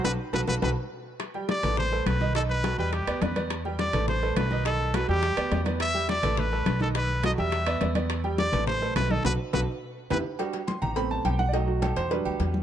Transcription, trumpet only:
X:1
M:4/4
L:1/16
Q:1/4=209
K:Em
V:1 name="Trumpet"
B2 z2 B2 B2 B2 z6 | z4 d4 c4 B4 | A2 B4 B2 G4 B3 z | z4 d4 c4 B4 |
A4 B2 G8 z2 | e4 d4 B6 A2 | B4 ^d2 e8 z2 | z4 d4 c4 B2 A2 |
B2 z2 B2 z6 B2 z2 | z16 | z16 |]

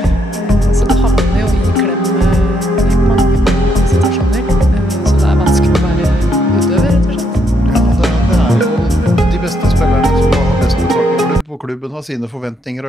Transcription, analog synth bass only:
X:1
M:4/4
L:1/16
Q:"Swing 16ths" 1/4=105
K:Fm
V:1 name="Analog synth bass" clef=bass
F,,, z2 F,,,2 z F,,,3 z F,,, F,, z3 E,,, | F,,, z2 F,,,2 z F,,,3 z F,,, F,, z3 E,,, | D,, z2 D,,2 z D,,3 z D,, A,,, z3 A,,, | B,,, z2 B,,,2 z B,,,3 z B,,, B,, z D,, E,, B,, |
F,,, z2 F,,,2 z F,,,3 z F,,, F,, z3 E,,, |]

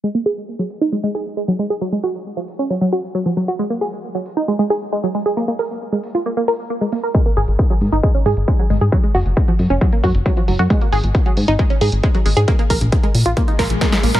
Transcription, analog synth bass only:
X:1
M:4/4
L:1/16
Q:1/4=135
K:A#phr
V:1 name="Analog synth bass" clef=bass
z16 | z16 | z16 | z16 |
z2 G,,, G,,, z2 G,, G,,, z2 G,, G,,, z2 G,,, G,, | z2 F,,, F,,, z2 F,, F,,, z2 F,, F,,, z2 F,,, F,, | z2 G,,, G,,, z2 G,, G,,, z2 G,, G,,, z2 G,,, G,, | z2 A,,, A,,, z2 A,, A,,, z2 A,,, A,,, z2 A,,, A,, |]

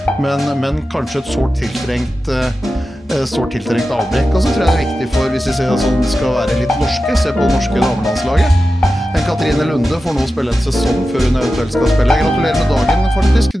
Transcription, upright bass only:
X:1
M:4/4
L:1/8
Q:"Swing" 1/4=178
K:Cm
V:1 name="Upright bass" clef=bass
G,,4 E,,3 _D,, | C,,4 G,,,3 _D,, | D,,4 G,,,4 | C,,2 G,, z E,,2 D,,2 |
C,,2 A,,,2 B,,,2 C,,2 | E,,2 D,,2 B,,,2 C,, z | (3D,, C,, A,,, F,,2 G,,2 A,,2 | C,2 F,, z E,,2 B,,,2 |
G,,, z F,,, z ^F,,,2 ^G,,,2 | F,,,2 G,,,2 A,,,2 C,,2 |]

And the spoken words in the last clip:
men, men kanskje et sårt tiltrengt eh, sårt tiltrengt avbrekk. Og så tror jeg det er viktig for, hvis vi ser sånn skal være litt norske, se på det norske damelandslaget. En Katrine Lunde får nå spille en sesong før hun eventuelt skal spille. Gratulerer med dagen, faktisk.